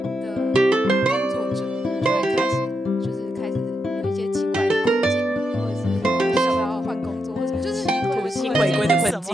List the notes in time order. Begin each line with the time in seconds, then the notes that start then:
Already playing: G3 C4
0.04 C3 E4
0.36 C4
0.54 C3 G4
0.72 A4
0.84 G3
0.89 C5
1.02 C3 D5
1.34 C4
1.51 C3
1.85 E4
2.01 C3 E4
2.06 C5
2.23 G4
2.33 C4
2.37 C5
2.52 C3
2.85 G3
3.04 C3
3.37 C4
3.55 C3
3.84 E4
4.03 G2 G4
4.35 D4
4.54 G2 G4
4.70 A4
4.85 B3 A#4
5.03 G2 D5
5.36 D4
5.54 A2
5.84 G2
6.02 F2 F3 A3 C4 F4 C5
6.20 G4
6.33 C4 C5
6.52 F2
6.84 A3
7.03 F2
7.36 C4
7.53 F2
7.85 F4 G5
8.02 C3 G4
8.35 C4
8.54 D3 D#5
8.73 D#5
8.84 E3
8.89 F5
9.05 F2 F3 A3